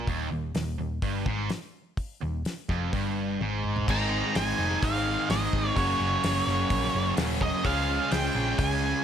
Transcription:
0.07 D#1 D#2, kick, open hi-hat
0.31 D#1 D#2
0.55 D#1 D#2, snare, open hi-hat
0.79 D#1 D#2
1.02 G1 G2, kick, open hi-hat
1.26 G#1 G#2, kick
1.49 snare, open hi-hat
1.97 kick, open hi-hat
2.22 D#1 D#2
2.45 snare, open hi-hat
2.69 F1 F2, kick, snare
2.93 G1 G2, kick, open hi-hat
3.41 G#1 G#2, high tom
3.64 mid tom
3.76 floor tom
3.87 G#1 G#2 D#3 G#3 C4 D#4 G#4 A#5, kick, crash
4.23 G#3 C4 D#4 G#4
4.35 G#1 G#2 D#3 G#3 C4 D#4 G#4 G#5, snare, open hi-hat
4.58 F1 G#2 D#3 G#3 C4 D#4
4.70 G#3 C4 D#4 G#4
4.83 G#1 F5, kick, open hi-hat
4.93 G#3 C4 D#4 G#4
5.05 G#3 C4 D#4 G#4
5.29 G#1 G#2 D#3 G#3 C4 D#4 G#4 D#5, snare, open hi-hat
5.52 G#1 G#3 C4 D#4 G#4, kick
5.63 G#3 C4 D#4 G#4
5.75 F#1 F#2 C#3 F#3 A#3 C#4 F#4 G#4 C#5, kick, open hi-hat
6.00 F#1
6.11 A#3 C#4 G#4
6.23 F#1 F#3 A#3 C#4 G#4, snare, open hi-hat
6.47 F#1 F#2 C#3 F#3 A#3 C#4 F#4, snare
6.58 A#3 C#4 G#4
6.70 A#1, kick, open hi-hat
6.82 A#3 C#4 G#4
6.92 F#1 F#3 A#3 C#4 G#4
7.17 D#1 F#2 C#3 F#3 A#3 C#4 F#4 G#4, snare, open hi-hat
7.40 F#3 A#3 C#4 G#4 D#5, kick
7.52 A#3 C#4 G#4
7.63 C#2 C#3 F3 G#3 C#4 F4 G#4 F5, kick, open hi-hat
7.99 G#3 C#4 G#4
8.10 C#2 C#3 F3 G#3 C#4 G#4 G5, snare, open hi-hat
8.35 A#1 C#3 G#3 C#4 F4 G#4
8.46 G#3 C#4 G#4
8.59 C#2 G#5, kick, open hi-hat
8.70 G#3 C#4 G#4
8.81 F3 G#3 C#4 G#4
8.94 G#3 C#4 G#4

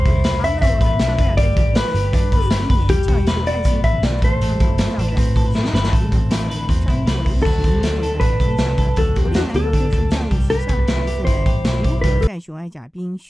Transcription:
Already playing: G3 B4 C5
0.06 C2 E4, kick, closed hi-hat
0.24 B4, snare, closed hi-hat
0.44 E4 E5, closed hi-hat
0.61 G1 C4 E5, kick, closed hi-hat
0.81 A1 B4, kick, closed hi-hat
0.99 B1 E4, snare, closed hi-hat
1.18 F#1 B4, kick, closed hi-hat
1.37 G1 G3 D5, kick, closed hi-hat
1.57 G4, kick, closed hi-hat
1.66 A1
1.75 B4, snare, closed hi-hat
1.94 G1 G4, closed hi-hat
2.13 G2 D4, kick, closed hi-hat
2.32 G1 B4, kick, closed hi-hat
2.50 G4, snare, closed hi-hat
2.70 F#1 B4, kick, closed hi-hat
2.89 E1 G3 G4, kick, closed hi-hat
3.08 E1 F#4, kick, closed hi-hat
3.27 B4, snare, closed hi-hat
3.47 F#4 D5, closed hi-hat
3.65 B1 B3, kick, closed hi-hat
3.84 A1 B4 E5, kick, closed hi-hat
4.03 B1 F#4 D5, snare, closed hi-hat
4.22 A1 A3 C5, kick, closed hi-hat
4.41 A1 A3, closed hi-hat
4.60 E4, kick, closed hi-hat
4.69 G1
4.78 snare, closed hi-hat
4.98 A1 D4, closed hi-hat
5.07 E4 B4
5.17 A2 C4, kick, closed hi-hat
5.36 A2 A4, kick, closed hi-hat
5.46 B4
5.55 E4, snare
5.65 snare
5.73 G1 B4, snare
5.85 snare
5.92 A1 A3, kick, closed hi-hat
6.12 A1 C4, kick, closed hi-hat
6.31 E4, snare, closed hi-hat
6.50 B4, closed hi-hat
6.69 E2 C4, kick, closed hi-hat
6.88 B1 E4, kick, closed hi-hat
7.06 C2 B4, snare, closed hi-hat
7.26 C2 C4, kick, open hi-hat
7.42 D2 F#3 A4, kick, crash
7.64 D2 C4, kick, closed hi-hat
7.83 D4, snare, closed hi-hat
8.03 A4, closed hi-hat
8.20 A1 D4 B4, kick, closed hi-hat
8.40 B1 A4, kick, closed hi-hat
8.58 C2 D4, snare, closed hi-hat
8.78 C2 A4, kick, closed hi-hat
8.96 D2 F#3 A4, kick, closed hi-hat
9.16 C4 G4, kick, closed hi-hat
9.26 E2
9.34 D4 F#4, snare, closed hi-hat
9.54 D2 A4, closed hi-hat
9.73 D3 D4, kick, closed hi-hat
9.93 D2 A4, kick, closed hi-hat
10.11 D4, snare, closed hi-hat
10.31 C2 G3, kick, closed hi-hat
10.50 G3 B4, closed hi-hat
10.69 C2 B3, kick, closed hi-hat
10.88 E4, snare, closed hi-hat
11.07 G4, closed hi-hat
11.25 G1 E4 C5, kick, closed hi-hat
11.46 A1 G4, kick, closed hi-hat
11.65 B1 E4, snare, closed hi-hat
11.84 B1 G4, kick, closed hi-hat
12.01 C2 G3 B4, kick, closed hi-hat
12.21 B3 A4, kick, closed hi-hat

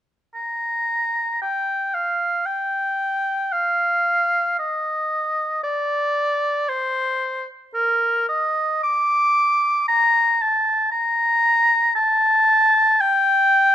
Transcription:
0.34 A#5
1.41 G5
1.94 F5
2.46 G5
3.52 F5
4.59 D#5
5.63 D5
6.69 C5
7.74 A#4
8.29 D#5
8.83 D6
9.88 A#5
10.42 A5
10.91 A#5
11.95 A5
13.01 G5

